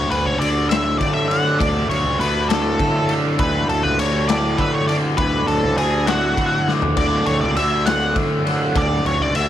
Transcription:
Already playing: overdriven electric guitar D2, lead electric guitar C#5
0.10 fingered electric bass D2, lead electric guitar B4, ride
0.25 fingered electric bass C#2, lead electric guitar C#5
0.39 fingered electric bass D2, overdriven electric guitar D3, lead electric guitar D5, ride
0.69 overdriven electric guitar A2, lead electric guitar E5, snare, ride
0.98 fingered electric bass D3, overdriven electric guitar A3, lead electric guitar D5, kick, ride
1.13 lead electric guitar E5
1.28 overdriven electric guitar D3, lead electric guitar F#5, ride
1.59 fingered electric bass D2, overdriven electric guitar D2, lead electric guitar D5, kick, ride
1.89 fingered electric bass D2, lead electric guitar C#5, ride
2.04 fingered electric bass C#2
2.18 fingered electric bass D2, overdriven electric guitar D3, lead electric guitar B4, ride
2.49 overdriven electric guitar A2, lead electric guitar A4, snare, ride
2.79 fingered electric bass D3, overdriven electric guitar A3, kick, ride
3.09 overdriven electric guitar D3, ride
3.39 fingered electric bass D2, overdriven electric guitar D2, lead electric guitar B4, kick, ride
3.68 fingered electric bass D2, lead electric guitar A4, ride
3.83 fingered electric bass C#2, lead electric guitar B4
3.98 fingered electric bass D2, overdriven electric guitar D3, lead electric guitar C#5, ride
4.28 overdriven electric guitar A2, lead electric guitar D5, snare, ride
4.58 fingered electric bass D3, overdriven electric guitar A3, lead electric guitar B4, kick, ride
4.74 lead electric guitar C#5
4.88 overdriven electric guitar D3, lead electric guitar D5, ride
5.17 fingered electric bass D2, overdriven electric guitar D2, lead electric guitar B4, kick, ride
5.47 fingered electric bass D2, lead electric guitar A4, ride
5.63 fingered electric bass C#2
5.77 fingered electric bass D2, overdriven electric guitar D3, lead electric guitar G#4, ride
6.07 overdriven electric guitar A2, lead electric guitar F#4, snare, ride
6.37 fingered electric bass D3, overdriven electric guitar A3, kick, ride
6.67 overdriven electric guitar D3, snare
6.82 floor tom
6.97 overdriven electric guitar D2, fingered electric bass D2, lead electric guitar D5, kick, crash
7.26 fingered electric bass D2, lead electric guitar C#5, ride
7.41 fingered electric bass C#2, lead electric guitar D5
7.56 fingered electric bass D2, overdriven electric guitar D3, lead electric guitar E5, ride
7.86 overdriven electric guitar A2, lead electric guitar F#5, snare, ride
8.15 fingered electric bass D3, overdriven electric guitar A3, kick, ride
8.45 overdriven electric guitar D3, ride
8.76 overdriven electric guitar D2, fingered electric bass D2, lead electric guitar D5, kick, ride
9.04 fingered electric bass D2, lead electric guitar C#5, ride
9.19 fingered electric bass C#2, lead electric guitar D5
9.35 fingered electric bass D2, overdriven electric guitar D3, lead electric guitar E5, ride

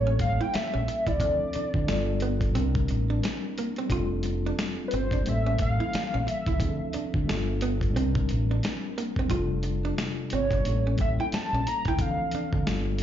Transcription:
Already playing: fingered electric bass A1, tine electric piano G3 A#3 C#4 E4 A4, analog synth lead C#5
0.07 hollow-body jazz guitar C#4
0.19 fingered electric bass A1, analog synth lead F5, muted hollow-body jazz guitar stroke, kick, closed hi-hat
0.41 hollow-body jazz guitar E4, analog synth lead G5
0.54 analog synth lead E5, muted fingered electric bass stroke, snare, closed hi-hat
0.74 fingered electric bass A#1, hollow-body jazz guitar C#4
0.88 muted hollow-body jazz guitar stroke, closed hi-hat
1.07 fingered electric bass C#2, hollow-body jazz guitar E4, analog synth lead D5, kick, closed hi-hat
1.19 fingered electric bass D2, tine electric piano F3 C4 D4 E4, kick, closed hi-hat
1.23 tine electric piano A4
1.53 hollow-body jazz guitar D4, muted fingered electric bass stroke, closed hi-hat
1.74 fingered electric bass D3, kick
1.86 fingered electric bass G1, tine electric piano G3 B3 D4 F4, snare, closed hi-hat
1.91 tine electric piano A4
2.20 hollow-body jazz guitar B3, closed hi-hat
2.41 kick, closed hi-hat
2.51 tine electric piano G3 C4, hollow-body jazz guitar C4
2.55 fingered electric bass C2, tine electric piano D4 E4, closed hi-hat
2.60 tine electric piano A#4
2.75 kick
2.88 fingered electric bass A1, muted hollow-body jazz guitar stroke, closed hi-hat
3.10 hollow-body jazz guitar D4
3.23 muted hollow-body jazz guitar stroke, snare, closed hi-hat
3.58 hollow-body jazz guitar A#3, closed hi-hat
3.76 hollow-body jazz guitar C4, closed hi-hat
3.86 tine electric piano G3 C4, kick
3.90 fingered electric bass F1, tine electric piano D4 F4, hollow-body jazz guitar F4, closed hi-hat
3.95 tine electric piano A4
4.23 muted hollow-body jazz guitar stroke, closed hi-hat
4.46 hollow-body jazz guitar D4
4.59 muted hollow-body jazz guitar stroke, snare, closed hi-hat
4.88 analog synth lead B4, closed hi-hat
4.93 fingered electric bass G1, hollow-body jazz guitar C4, analog synth lead C5
5.11 hollow-body jazz guitar D4, kick, closed hi-hat
5.21 tine electric piano G3 A#3
5.26 fingered electric bass A1, tine electric piano E3 C#4, analog synth lead E5, closed hi-hat
5.30 tine electric piano A4
5.46 hollow-body jazz guitar C#4
5.58 fingered electric bass A1, analog synth lead F5, muted hollow-body jazz guitar stroke, kick, closed hi-hat
5.80 hollow-body jazz guitar E4
5.93 muted fingered electric bass stroke, snare, closed hi-hat
6.14 fingered electric bass A#1, hollow-body jazz guitar C#4
6.27 analog synth lead E5, muted hollow-body jazz guitar stroke, closed hi-hat
6.46 fingered electric bass C#2, hollow-body jazz guitar E4, kick, closed hi-hat
6.58 fingered electric bass D2, tine electric piano F3 C4 D4 E4, kick, closed hi-hat
6.62 tine electric piano G#4
6.69 tine electric piano A4
6.93 hollow-body jazz guitar D4, muted fingered electric bass stroke, closed hi-hat
7.14 fingered electric bass D3, kick
7.25 tine electric piano G3 B3 D4 F4
7.29 fingered electric bass G1, tine electric piano A4, snare, closed hi-hat
7.61 hollow-body jazz guitar B3, closed hi-hat
7.81 kick, closed hi-hat
7.90 tine electric piano G3 C4
7.95 fingered electric bass C2, hollow-body jazz guitar C4, tine electric piano D4 E4, closed hi-hat
7.99 tine electric piano A#4
8.15 kick
8.29 fingered electric bass A1, muted hollow-body jazz guitar stroke, closed hi-hat
8.51 hollow-body jazz guitar D4
8.63 muted hollow-body jazz guitar stroke, snare, closed hi-hat
8.98 hollow-body jazz guitar A#3, closed hi-hat
9.16 hollow-body jazz guitar C4, kick
9.26 tine electric piano C3 G3, kick
9.30 fingered electric bass F1, tine electric piano D4 F4, hollow-body jazz guitar F4, closed hi-hat
9.34 tine electric piano A4
9.63 muted hollow-body jazz guitar stroke, closed hi-hat
9.85 hollow-body jazz guitar D4
9.98 muted hollow-body jazz guitar stroke, snare, closed hi-hat
10.30 fingered electric bass G1, hollow-body jazz guitar C4, closed hi-hat
10.35 analog synth lead C#5
10.51 hollow-body jazz guitar D4, kick, closed hi-hat
10.60 tine electric piano G3 A#3
10.64 fingered electric bass A1, tine electric piano C#4 E4, closed hi-hat
10.69 tine electric piano A4
10.87 hollow-body jazz guitar C#4
10.98 fingered electric bass A1, analog synth lead E5, muted hollow-body jazz guitar stroke, kick, closed hi-hat
11.20 hollow-body jazz guitar E4, analog synth lead G5
11.32 analog synth lead A5, muted fingered electric bass stroke, snare, closed hi-hat
11.53 fingered electric bass A#1, hollow-body jazz guitar C#4
11.67 analog synth lead A#5, muted hollow-body jazz guitar stroke, closed hi-hat
11.85 fingered electric bass C#2, hollow-body jazz guitar E4, analog synth lead G5, kick, closed hi-hat
11.97 fingered electric bass D2, tine electric piano E3 F3 C4 D4, analog synth lead F5, kick, closed hi-hat
12.01 tine electric piano A4
12.31 hollow-body jazz guitar D4, muted fingered electric bass stroke, closed hi-hat
12.53 fingered electric bass D3, kick
12.65 fingered electric bass G1, tine electric piano G3 A3 D4 F4, snare, closed hi-hat
12.69 tine electric piano B3 A4
12.98 closed hi-hat

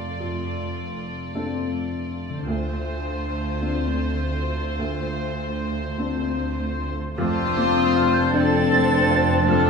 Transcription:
Already playing: double bass section F1, harp F2 C4 D4 A4 C5, cello section F2, viola section A3, grand piano C4 D4 A4, violin section F4 D5
0.20 grand piano F2
1.35 grand piano C4 D4 A4
2.29 harp D3
2.34 harp C4
2.38 harp D4
2.43 harp F4
2.47 grand piano D2, double bass section D2, cello section D2, viola section A3, violin section F4 C5
3.61 grand piano C4 D4 F4
4.79 grand piano D2
5.98 grand piano C4 D4 F4, flute section C6
7.17 double bass section F1, cello section F2, grand piano F2, harp F3, viola section A3, french horn section C4 D4, clarinet D4, violin section F4 C5, oboe A5, flute section D6
7.57 harp C4, grand piano C4
7.76 flute section D#6
7.94 harp F4, grand piano F4, flute section F6
8.14 flute section G6
8.34 viola section C4, violin section C4 A4, grand piano D4, harp C5, flute section A6
8.73 grand piano C4, harp D5
9.11 grand piano F4, harp C5
9.47 grand piano F2, harp F3, viola section A3, violin section D4 A4, flute section F6

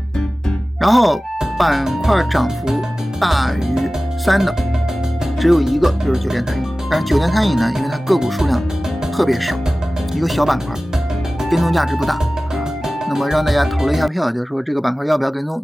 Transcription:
0.14 fingered electric bass G1, nylon-string guitar G3 A#3 D4, surdo
0.44 fingered electric bass G1, nylon-string guitar G3 A#3 D4, surdo
0.77 flute F5
1.07 flute G5
1.22 flute A5
1.41 fingered electric bass A#1, nylon-string guitar A#2 F3 A3 D4, pandeiro, tamborim, shaker, surdo
1.57 pandeiro, shaker
1.72 pandeiro, shaker
1.85 fingered electric bass F2, nylon-string guitar F3 A3 D4, flute A#5, pandeiro, tamborim, shaker
2.04 nylon-string guitar F2, fingered electric bass A#2, pandeiro, tamborim, shaker, surdo
2.20 pandeiro, tamborim, shaker
2.34 nylon-string guitar F3 A3 D4, flute F5, pandeiro, tamborim, shaker
2.50 pandeiro, shaker
2.66 nylon-string guitar A#2 F3 A3 D4, fingered electric bass A#2, flute A5, pandeiro, tamborim, shaker, surdo
2.83 pandeiro, tamborim, shaker
2.97 nylon-string guitar F3 A3 D4, flute G5, pandeiro, shaker
3.13 fingered electric bass F2, pandeiro, shaker
3.30 nylon-string guitar F2, fingered electric bass F2, pandeiro, tamborim, shaker, surdo
3.46 nylon-string guitar F3 A3 D4, pandeiro, tamborim, shaker
3.62 flute F5, pandeiro
3.76 nylon-string guitar C4 F4 A4, pandeiro, tamborim, shaker
3.93 fingered electric bass D2, nylon-string guitar D3, pandeiro, tamborim, shaker, surdo
4.11 pandeiro, shaker
4.25 nylon-string guitar C4 F4 A4, pandeiro
4.40 fingered electric bass A1, pandeiro, tamborim, shaker
4.57 fingered electric bass D2, nylon-string guitar A2 C4 F4 A4, pandeiro, tamborim, shaker, surdo
4.74 pandeiro, tamborim, shaker
4.88 nylon-string guitar C4 F4 A4, pandeiro, tamborim, shaker
5.03 pandeiro, shaker
5.20 fingered electric bass C#2, nylon-string guitar C#3 F3 B3 D#4, pandeiro, tamborim, shaker, surdo
5.36 nylon-string guitar F3 B3 D#4, pandeiro, tamborim, shaker
5.52 pandeiro
5.67 fingered electric bass G#1, pandeiro, shaker
5.84 fingered electric bass G2, pandeiro, tamborim, shaker, surdo
6.00 nylon-string guitar F3 B3 D#4, pandeiro, tamborim, shaker
6.14 pandeiro
6.30 pandeiro, tamborim, shaker
6.47 fingered electric bass C2, nylon-string guitar C3 F3 A#3 D#4, flute G5, pandeiro, tamborim, shaker, surdo
6.64 flute D6, pandeiro, shaker
6.79 flute C6, pandeiro
6.94 fingered electric bass G2, nylon-string guitar F3 A#3 D#4, pandeiro, tamborim, shaker
7.11 nylon-string guitar G2, fingered electric bass C3, flute A#5, pandeiro, tamborim, shaker, surdo
7.28 flute C6, pandeiro, tamborim, shaker
7.42 nylon-string guitar F3 A#3 D#4, flute A#5, pandeiro, tamborim, shaker
7.57 pandeiro, shaker
7.75 nylon-string guitar C3 F3 A#3 D#4, fingered electric bass C3, flute A5, pandeiro, tamborim, shaker, surdo
7.92 flute G5, pandeiro, tamborim, shaker
8.07 nylon-string guitar F3 A#3 D#4, flute F5, pandeiro
8.22 fingered electric bass G2, pandeiro, shaker
8.39 fingered electric bass E2, nylon-string guitar G2, flute A5, pandeiro, tamborim, shaker, surdo
8.55 nylon-string guitar F3 A#3 D#4, pandeiro, tamborim, shaker
8.70 flute G5, pandeiro, shaker
8.84 nylon-string guitar D#3 G#3 C4, flute F5, pandeiro, tamborim, shaker
9.02 fingered electric bass F2, nylon-string guitar F2, pandeiro, tamborim, shaker, surdo
9.19 pandeiro, shaker
9.33 pandeiro, shaker
9.48 fingered electric bass C2, nylon-string guitar D#3 G#3 C4, pandeiro, tamborim, shaker
9.66 fingered electric bass F2, nylon-string guitar C3, pandeiro, tamborim, shaker, surdo
9.82 pandeiro, tamborim, shaker
9.96 nylon-string guitar D#3 G#3 C4, pandeiro, tamborim, shaker
10.11 pandeiro, shaker
10.29 fingered electric bass A#1, nylon-string guitar A#2 F3 G#3 D4, pandeiro, tamborim, shaker, surdo
10.46 pandeiro, tamborim, shaker
10.60 nylon-string guitar F3 G#3 D4, pandeiro, shaker
10.75 fingered electric bass F2, pandeiro, shaker
10.93 fingered electric bass A#1, nylon-string guitar F2, flute F5, pandeiro, tamborim, shaker, surdo
11.09 nylon-string guitar F3 G#3 D4, pandeiro, tamborim, shaker
11.23 flute G5, pandeiro
11.37 nylon-string guitar A#3 D4 G4, flute A5, pandeiro, tamborim, shaker
11.54 fingered electric bass D#2, nylon-string guitar D#3, flute B5, pandeiro, tamborim, shaker, surdo
11.58 flute A5
11.71 flute G#5, pandeiro, shaker
11.75 flute A5
11.87 pandeiro
12.01 fingered electric bass A#1, nylon-string guitar A#3 D4 G4, flute A#5, pandeiro, tamborim, shaker
12.20 nylon-string guitar A#2, fingered electric bass D#3, pandeiro, tamborim, shaker, surdo
12.37 pandeiro, tamborim, shaker
12.50 nylon-string guitar A#3 D4 G4, flute F5, pandeiro, tamborim
12.66 pandeiro, shaker
12.81 nylon-string guitar D#3 A#3 D4 G4, fingered electric bass D#3, flute A5, pandeiro, tamborim, shaker, surdo
13.01 pandeiro, tamborim, shaker
13.13 nylon-string guitar A#3 D4 G4, flute G5 A5, pandeiro
13.30 fingered electric bass A#1, pandeiro, shaker
13.46 fingered electric bass D#2, nylon-string guitar A#2, pandeiro, tamborim, shaker, surdo
13.64 nylon-string guitar A#3 D4 G4, pandeiro, tamborim, shaker
13.77 flute E5, pandeiro
13.93 nylon-string guitar B3 D4 G4, pandeiro, tamborim, shaker

